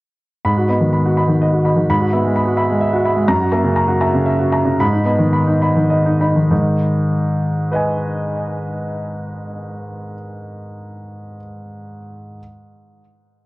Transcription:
0.45 1.85 G#2 soft
0.45 0.65 B5 soft
0.57 0.77 F#4 soft
0.69 1.08 B3 soft
0.69 0.80 D#5 soft
0.69 0.81 B5 soft
0.81 1.01 D#3 soft
0.93 1.13 B5 soft
1.06 1.25 F#4 soft
1.17 1.28 D#5 soft
1.17 1.28 B5 soft
1.28 1.48 D#3 soft
1.42 1.61 D#5 soft
1.53 1.72 F#4 soft
1.65 1.76 D#5 soft
1.65 1.76 B5 soft
1.76 1.89 D#3 soft
1.89 3.26 G#2 soft
1.89 2.08 B5 medium
2.00 2.19 F#4 soft
2.12 2.50 B3 soft
2.12 2.23 E5 soft
2.12 2.23 B5 soft
2.24 2.43 G#3 soft
2.36 2.54 B5 soft
2.45 2.65 F#4 soft
2.56 2.68 E5 soft
2.56 2.69 B5 soft
2.70 2.89 G#3 soft
2.81 3.00 E5 soft
2.93 3.12 F#4 soft
3.04 3.16 E5 soft
3.04 3.16 B5 soft
3.15 3.29 G#3 soft
3.28 4.74 F#2 medium
3.28 3.48 A#5 medium
3.40 3.60 F#4 soft
3.52 3.92 A#3 soft
3.52 3.64 E5 soft
3.52 3.64 A#5 soft
3.63 3.84 C#3 soft
3.76 3.96 A#5 medium
3.88 4.09 F#4 soft
4.01 4.13 E5 soft
4.01 4.13 A#5 medium
4.13 4.34 C#3 soft
4.26 4.47 E5 soft
4.39 4.60 F#4 soft
4.51 4.64 E5 soft
4.51 4.64 A#5 soft
4.65 4.79 C#3 soft
4.80 6.47 G#2 medium
4.80 5.01 B5 medium
4.93 5.14 D#4 soft
5.05 5.50 B3 soft
5.05 5.18 D#5 soft
5.05 5.19 B5 soft
5.19 5.42 D#3 soft
5.33 5.56 B5 soft
5.47 5.70 D#4 soft
5.62 5.75 D#5 soft
5.62 5.75 B5 soft
5.76 6.00 D#3 soft
5.90 6.14 D#5 soft
6.06 6.19 D#4 soft
6.20 6.51 D#4 soft
6.20 6.34 D#5 soft
6.20 6.35 B5 soft
6.36 6.50 D#3 soft
6.51 10.14 G#2 soft
6.51 10.14 D#3 soft
7.71 11.35 B4 soft
7.71 11.36 D#5 soft
7.71 11.39 G#5 soft

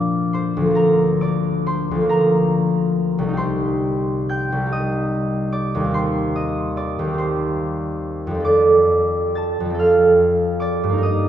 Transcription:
0.00 0.70 A#2 medium
0.00 0.60 F3 medium
0.00 0.65 A#3 medium
0.00 0.70 D4 medium
0.00 0.75 A#4 medium
0.00 1.21 D5 medium
0.00 2.91 F5 medium
0.00 0.74 A#5 medium
0.00 1.20 D6 medium
0.00 2.90 F6 medium
0.33 0.80 C5 medium
0.33 1.07 C6 medium
0.57 1.90 D2 medium
0.61 1.94 F3 medium
0.66 2.00 A#3 soft
0.71 2.03 D4 medium
0.75 2.09 A#4 medium
0.75 2.08 A#5 medium
1.21 3.40 D5 medium
1.21 3.39 D6 medium
1.66 3.37 C5 medium
1.66 2.37 C6 medium
1.91 3.31 D2 medium
1.91 3.33 F3 medium
2.01 3.36 A#3 medium
2.01 3.38 D4 medium
2.09 3.41 A#4 medium
2.09 3.40 A#5 medium
3.18 4.51 C2 medium
3.23 4.55 G3 medium
3.28 4.61 D#4 medium
3.33 4.65 G4 soft
3.33 5.93 C6 medium
3.38 5.94 C5 medium
4.29 8.20 G5 medium
4.29 8.19 G6 medium
4.52 5.87 C2 medium
4.57 5.79 G3 soft
4.62 8.42 D#4 soft
4.66 5.89 G4 soft
4.72 6.35 D#5 medium
4.72 6.34 D#6 medium
5.52 5.97 D5 medium
5.52 6.22 D6 medium
5.75 6.98 D#2 medium
5.80 7.03 G3 soft
5.84 7.07 C4 soft
5.90 7.13 G4 medium
5.94 7.18 C5 medium
5.94 7.17 C6 medium
6.36 8.47 D#5 medium
6.36 8.47 D#6 medium
6.77 8.45 D5 medium
6.77 7.46 D6 medium
6.99 8.37 D#2 medium
7.04 8.40 G3 medium
7.04 8.34 C4 soft
7.14 8.45 G4 soft
7.18 11.08 C5 medium
7.18 11.07 C6 medium
8.27 9.59 F2 medium
8.27 9.64 F3 medium
8.35 9.69 C4 medium
8.40 9.73 A4 medium
8.45 10.61 D5 medium
8.45 10.59 D6 medium
9.35 11.08 A5 medium
9.35 11.07 A6 medium
9.60 10.98 F2 medium
9.65 11.01 F3 medium
9.70 11.03 C4 medium
9.75 11.05 A4 medium
9.79 11.08 F5 medium
9.79 11.08 F6 medium
10.60 11.08 D5 medium
10.60 11.28 D6 medium
10.84 11.28 G2 medium
10.89 11.28 A#3 medium
10.89 11.28 D#4 medium
10.98 11.28 A#4 medium
11.03 11.28 D#5 medium
11.03 11.28 D#6 medium

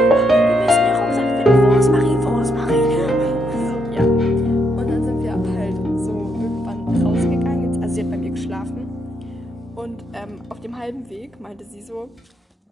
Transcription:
0.00 1.43 A#1 medium
0.00 1.43 A#2 medium
0.00 0.17 A#3 medium
0.00 1.08 C#4 medium
0.00 0.55 F4 medium
0.00 1.50 A#4 loud
0.00 0.12 C5 loud
0.00 0.11 C#5 loud
0.11 0.31 C#5 loud
0.29 0.93 A#3 medium
0.29 0.69 D#5 loud
0.68 1.32 F4 medium
0.68 1.46 F5 loud
1.08 1.47 C#4 medium
1.46 3.93 C2 medium
1.46 3.93 C3 medium
1.46 2.67 G#4 loud
1.87 2.51 D#4 medium
2.27 2.92 A#3 medium
2.69 3.36 D#3 medium
2.69 3.10 A#4 loud
3.08 3.79 D#4 medium
3.08 3.97 C5 loud
3.53 3.98 A#3 medium
3.97 6.85 D#1 medium
3.97 6.85 D#2 medium
3.97 6.36 A#4 medium
4.45 5.19 A#3 medium
4.88 5.65 D#4 medium
5.34 6.15 F#3 soft
5.85 6.67 D#4 medium
6.35 6.87 A#3 soft
6.87 10.10 A#1 medium
6.94 10.17 F2 medium
7.01 10.24 F3 medium
7.08 10.32 A#3 medium
7.16 10.39 C4 medium
7.23 10.46 F4 medium

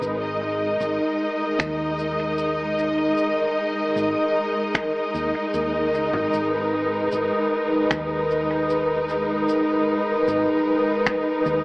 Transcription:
0.00 0.76 G#1 medium
0.00 11.65 G#3 medium
0.00 11.65 D#4 medium
0.00 11.65 A#4 medium
0.00 0.23 B4 medium
0.00 shaker medium
0.19 6.55 D#5 medium
0.80 0.97 G#1 medium
0.80 shaker medium
1.59 3.13 D#2 loud
1.59 finger snap loud
1.59 kick loud
1.59 shaker medium
1.99 shaker soft
2.38 shaker medium
2.78 shaker medium
3.17 shaker medium
3.96 4.13 G#1 medium
3.96 shaker medium
4.74 finger snap loud
4.74 kick loud
4.74 shaker medium
5.14 5.32 D#2 medium
5.14 shaker soft
5.54 5.94 D#2 medium
5.54 shaker medium
5.94 6.11 C#2 medium
5.94 shaker soft
6.13 6.31 G#1 medium
6.13 mid tom medium
6.33 7.08 G#1 medium
6.33 shaker medium
6.51 11.65 B4 medium
7.12 7.29 G#1 medium
7.12 shaker medium
7.91 9.45 D#2 loud
7.91 finger snap loud
7.91 kick loud
7.91 shaker medium
8.31 shaker soft
8.70 shaker medium
9.09 shaker soft
9.49 shaker medium
10.27 10.45 G#1 medium
10.27 shaker medium
11.06 finger snap medium
11.06 kick loud
11.06 shaker medium
11.46 11.63 D#2 medium
11.46 shaker soft

